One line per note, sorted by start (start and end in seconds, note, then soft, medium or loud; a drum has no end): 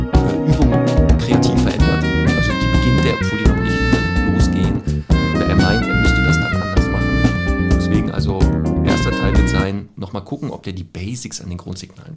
0.00 1.77 C#4 medium
0.00 1.77 A#4 medium
0.00 1.77 D#5 medium
0.13 0.25 B1 loud
0.13 0.50 D#3 medium
0.13 0.51 B3 medium
0.13 0.51 C#4 medium
0.13 0.31 F#4 medium
0.13 0.51 A#4 loud
0.13 kick loud
0.13 snare medium
0.13 high conga medium
0.27 snare soft
0.27 low conga medium
0.38 muted fretless electric bass stroke soft
0.50 0.61 B1 medium
0.50 0.67 D#4 medium
0.50 snare medium
0.61 muted fretless electric bass stroke soft
0.61 kick medium
0.61 low conga medium
0.72 0.95 B2 medium
0.72 1.10 D#3 medium
0.72 1.10 B3 medium
0.72 1.10 C#4 medium
0.72 0.91 F#4 medium
0.72 1.10 C#5 loud
0.72 high conga medium
0.87 snare medium
0.97 1.19 D#2 medium
0.97 1.14 D#4 medium
0.97 kick medium
1.09 kick loud
1.09 low conga medium
1.20 muted fretless electric bass stroke soft
1.20 mid tom medium
1.31 1.53 B2 medium
1.31 1.61 D#3 medium
1.31 1.61 B3 medium
1.31 1.61 C#4 medium
1.31 1.49 C#4 medium
1.31 1.62 F4 loud
1.31 1.76 G#5 medium
1.31 floor tom medium
1.31 high conga medium
1.31 low conga soft
1.45 low conga medium
1.56 1.66 B1 medium
1.56 1.73 B3 medium
1.56 snare medium
1.56 low conga soft
1.69 snare medium
1.78 2.12 D#2 medium
1.78 1.94 F#3 medium
1.78 1.94 C4 medium
1.78 1.94 D#4 medium
1.78 2.02 F#4 medium
1.78 1.94 A#4 medium
1.78 kick medium
1.78 closed hi-hat medium
1.78 high conga medium
1.92 low conga medium
2.01 2.32 F#3 medium
2.01 2.32 C4 medium
2.01 2.33 D#4 medium
2.01 2.33 F#4 medium
2.01 2.28 A#4 medium
2.01 closed hi-hat medium
2.14 2.36 D#2 medium
2.26 2.52 D5 medium
2.26 snare loud
2.26 closed hi-hat medium
2.26 low conga medium
2.38 2.49 A#1 medium
2.38 high conga medium
2.49 3.09 F#3 medium
2.49 3.09 C4 medium
2.49 3.09 D#4 medium
2.49 3.09 C5 medium
2.49 3.23 C5 medium
2.49 snare soft
2.49 closed hi-hat medium
2.61 2.98 A#1 medium
2.74 kick medium
2.74 snare soft
2.74 closed hi-hat medium
2.74 low conga medium
2.98 3.09 D#2 medium
2.98 closed hi-hat medium
2.98 high conga medium
3.09 muted fretless electric bass stroke soft
3.09 low conga medium
3.20 3.32 F#2 medium
3.20 3.45 A#4 medium
3.20 closed hi-hat medium
3.33 muted fretless electric bass stroke soft
3.33 low conga soft
3.44 3.77 A#1 medium
3.44 3.60 G3 medium
3.44 3.60 C4 medium
3.44 3.60 D4 medium
3.44 3.60 A4 medium
3.44 4.84 A4 medium
3.44 kick loud
3.44 closed hi-hat medium
3.44 high conga medium
3.58 low conga medium
3.68 3.98 G3 medium
3.68 3.98 C4 medium
3.68 3.99 D4 medium
3.68 3.99 A4 medium
3.68 closed hi-hat medium
3.80 4.02 A#1 medium
3.92 snare loud
3.92 closed hi-hat medium
3.92 low conga medium
4.04 4.15 F2 medium
4.04 high conga medium
4.15 4.75 G3 medium
4.15 4.75 A#3 medium
4.15 4.75 C4 medium
4.15 4.75 D4 medium
4.15 kick medium
4.15 closed hi-hat medium
4.28 4.65 F2 medium
4.40 kick medium
4.40 snare soft
4.40 closed hi-hat medium
4.40 low conga medium
4.63 4.74 A#1 medium
4.63 closed hi-hat medium
4.63 high conga medium
4.75 low conga medium
4.87 4.98 D2 medium
4.87 snare soft
4.87 closed hi-hat medium
4.99 muted fretless electric bass stroke soft
4.99 low conga soft
5.09 5.43 D#2 medium
5.09 5.25 F#3 medium
5.09 5.25 C4 medium
5.09 5.25 D#4 medium
5.09 5.25 A#4 medium
5.09 5.34 C5 medium
5.09 kick medium
5.09 closed hi-hat medium
5.09 high conga medium
5.22 low conga medium
5.33 5.63 F#3 medium
5.33 5.64 C4 medium
5.33 5.64 D#4 medium
5.33 5.64 F4 medium
5.33 5.57 D#5 medium
5.33 closed hi-hat medium
5.46 5.67 D#2 medium
5.58 5.81 F#5 loud
5.58 snare loud
5.58 closed hi-hat medium
5.58 low conga medium
5.69 5.80 A#1 medium
5.69 high conga medium
5.81 6.40 F#3 medium
5.81 6.40 C4 medium
5.81 6.41 D#4 medium
5.81 6.41 A4 medium
5.81 6.54 F5 medium
5.81 closed hi-hat medium
5.93 6.29 A#1 medium
6.05 kick loud
6.05 closed hi-hat medium
6.05 low conga medium
6.29 6.39 D#2 medium
6.29 closed hi-hat medium
6.29 high conga medium
6.41 muted fretless electric bass stroke soft
6.41 low conga medium
6.52 6.63 F#2 medium
6.52 6.76 D#5 medium
6.52 closed hi-hat medium
6.65 muted fretless electric bass stroke soft
6.65 low conga soft
6.76 7.08 A#1 medium
6.76 6.91 G3 medium
6.76 6.91 C4 medium
6.76 6.91 D4 medium
6.76 6.91 A4 medium
6.76 8.14 D5 medium
6.76 kick loud
6.76 closed hi-hat medium
6.76 high conga medium
6.89 low conga medium
7.00 7.29 G3 medium
7.00 7.29 C4 medium
7.00 7.29 D4 medium
7.00 7.30 A4 medium
7.00 closed hi-hat medium
7.00 low conga soft
7.12 7.33 A#1 medium
7.24 snare loud
7.24 closed hi-hat medium
7.24 low conga medium
7.35 7.46 F2 medium
7.35 high conga medium
7.46 8.05 G3 medium
7.46 8.06 C4 medium
7.46 8.06 D4 medium
7.46 8.06 G4 medium
7.46 kick medium
7.46 closed hi-hat medium
7.46 low conga soft
7.59 7.95 F2 medium
7.71 kick loud
7.71 closed hi-hat medium
7.71 low conga medium
7.94 8.05 A#1 medium
7.94 closed hi-hat medium
7.94 high conga medium
8.06 high conga soft
8.18 8.28 D2 medium
8.18 closed hi-hat medium
8.18 low conga medium
8.29 muted fretless electric bass stroke soft
8.29 low conga medium
8.41 8.73 D#2 medium
8.41 8.56 F#3 medium
8.41 8.56 C4 medium
8.41 8.56 D#4 medium
8.41 8.56 A#4 medium
8.41 kick loud
8.41 closed hi-hat medium
8.41 high conga medium
8.53 low conga medium
8.64 8.94 F#3 medium
8.64 8.94 C4 medium
8.64 8.94 D#4 medium
8.64 8.94 F4 medium
8.64 closed hi-hat medium
8.76 8.98 D#2 medium
8.87 9.09 C5 medium
8.87 snare loud
8.87 closed hi-hat medium
8.87 low conga medium
9.00 9.10 A#1 medium
9.00 high conga medium
9.10 9.66 F#3 medium
9.10 9.66 C4 medium
9.10 9.66 D#4 medium
9.10 9.66 A#4 medium
9.10 9.27 C5 medium
9.10 closed hi-hat medium
9.23 9.59 A#1 medium
9.23 9.35 C5 medium
9.33 9.66 A#4 medium
9.33 kick medium
9.33 closed hi-hat medium
9.33 low conga medium
9.59 9.66 D#2 medium
9.59 closed hi-hat medium
9.59 high conga medium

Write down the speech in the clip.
äh, Übung kreativ verändert. Also die beginnt er, obwohl die noch nicht äh, losgehen oder er meint, er müsste das dann anders machen. Deswegen also, erster Teil wird sein, nochmal gucken, ob der die Basics an den Grundsignalen